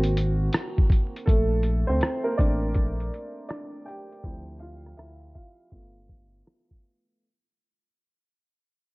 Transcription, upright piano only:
Already playing: A#3 C4 F#4 F#5
1.26 A3 A4
1.87 C4 C5
2.24 A#3 A#4
2.38 A3 C4 D4 D5
3.49 D4 D5
3.86 G4 G5
4.24 F3 C4 E4
4.60 F4 F5
4.97 E4 E5
5.35 F4 F5
5.72 A3 B3 F4

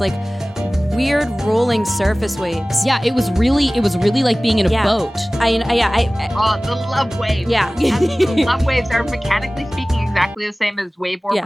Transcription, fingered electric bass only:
0.08 G2
0.56 G2
0.74 D2
1.22 D2
1.40 G2
1.87 G2
2.05 G3
2.52 G2
2.70 A2
3.18 A2
3.35 C2
3.83 A2
4.01 A#2
4.49 F2
4.67 A#3
5.15 G2
5.33 C2
5.81 C2
5.98 G2
6.46 G2
6.64 G2
7.12 G2
7.29 C3
7.77 E2
7.94 F2
8.42 F2
8.59 C2
9.07 B1
9.25 A#1
9.72 F2
9.90 A#2

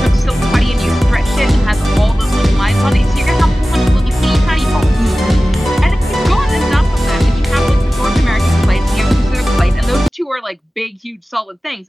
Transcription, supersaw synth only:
Already playing: G3 B3 E4 G4 D5
0.42 G3 B3 E4 G4 D5
0.66 G3 B3 E4 G4 D5
1.01 G3 B3 D4 G4 B4
1.37 G3 B3 D4 G4 E5
1.85 G3 B3 D4 G4 D5
2.33 G3 B3 D4 G4 D5
2.56 G3 B3 D4 G4 D5
2.92 F#3 B3 D#4 F#4 B4
3.28 F#3 B3 D#4 F#4 B4
3.75 F#3 B3 D#4 F#4 D#5
4.23 F#3 B3 D#4 F#4 D#5
4.47 F#3 B3 D#4 F#4 D#5
4.82 F#3 A3 D4 F#4 A4
5.18 F#3 A3 D4 F#4 C5
5.66 F#3 A3 D4 F#4 B4
6.13 F#3 A3 D4 F#4 B4
6.25 F#3 A3 D4 A4
6.61 F#3 A3 D4 F#4 B4
6.73 G3 B3 E4 G4 B4
7.09 G3 B3 E4 G4 E5
7.56 G3 B3 E4 G4 D5
8.04 G3 B3 E4 G4 D5
8.28 G3 B3 E4 G4 D5
8.63 G3 B3 D4 G4 B4
8.99 G3 B3 D4 G4 E5
9.47 G3 B3 D4 G4 D5
9.94 G3 B3 D4 G4 D5

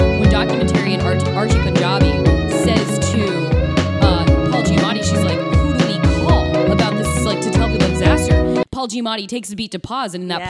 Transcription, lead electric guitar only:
0.00 B4
0.25 D#5
0.51 C#5
1.01 C#5
1.26 A4
1.52 B4
2.02 B4
2.27 D#5
2.52 C#5
3.03 C#5
3.21 C#5
3.28 B4
3.54 C#5
4.04 C#5
4.54 E5
4.80 D#5
5.17 C#5
5.30 C#5
6.06 B4
6.30 D#5
6.56 C#5
7.06 C#5
7.31 A4
7.57 B4
8.07 B4
8.32 D#5
8.57 C#5

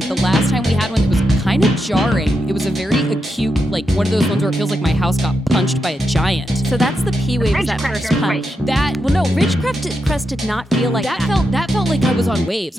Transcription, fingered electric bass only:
0.18 C2
0.65 F#1
0.97 C2
1.45 C2
1.93 C#2
2.26 D2
2.91 D3
3.39 D2
3.88 F#2
4.36 D3
4.85 C2
5.50 C3
5.99 C2
6.50 C2
6.97 C2
7.46 D2
8.13 D3
8.60 D2
9.08 F#2
9.59 D2
10.06 C2
10.72 C3
11.19 C2
11.69 C2
12.01 G2
12.17 F#2
12.32 E2

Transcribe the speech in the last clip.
The Mm-hmm. last time we had one that was kind of jarring. It was a very acute, like one of those ones where it feels like my house got punched by a giant. So that's the P wave, is that first earthquake. punch. That Well, no, Ridgecrest crest did not feel like that, that. felt that felt like I was on waves.